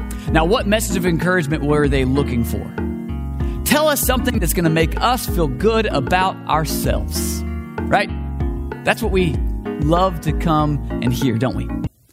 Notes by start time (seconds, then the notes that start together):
Already playing: A#1 G#2 G#3 B3 D#4
0.28 G#1 G#3 B3 D#4 G#4, kick
0.59 A#1 A#2
0.90 F3 A#3 C#4 F4
1.07 A#1, cross-stick
1.22 C#4, cross-stick
1.53 A#1 C#4 F4
1.70 F3 A#3 C#4 D#4
1.84 D#2 D#3, kick
2.15 F#3 A#3 D#4 F4
2.47 A#3
2.78 D#2 F#3 A#3 D#4 F4, cross-stick
3.09 C#2 C#3
3.40 G#3 B3 C#4 F4, kick
3.57 C#2
3.72 B3, cross-stick
4.03 D#2 C#4 F4, kick
4.19 G#3 B3 C#4 D#4
4.34 G#1 G#2, kick
4.65 G#3 B3 D#4 G#4
4.82 A#1, kick
4.97 B3, cross-stick
5.28 G#1 G#3 B3 D#4 G#4, kick
5.59 A#1 A#2
5.90 F3 A#3 C#4 F4
6.07 A#1, cross-stick
6.22 C#4, cross-stick
6.53 A#1 C#4 G#4
6.69 F3 A#3 C#4 F4
6.84 D#2 D#3, kick
7.15 F#3 A#3 D#4 F4
7.47 A#3
7.78 D#2 F#3 A#3 D#4 F4, cross-stick
8.09 C#2 C#3
8.40 G#3 B3 C#4 F4, kick
8.57 C#2
8.72 B3, cross-stick
9.03 D#2 C#4 F4, kick
9.19 G#3 B3 C#4 F4
9.34 G#1 G#2, kick
9.65 G#3 B3 D#4 G#4
9.82 A#1, kick
9.97 B3, cross-stick
10.28 G#1 G#3 B3 D#4 G#4, kick
10.59 A#1 A#2
10.90 F3 A#3 C#4 F4
11.07 A#1, cross-stick
11.22 C#4, cross-stick
11.53 A#1 C#4 F4
11.69 F3 A#3 C#4 D#4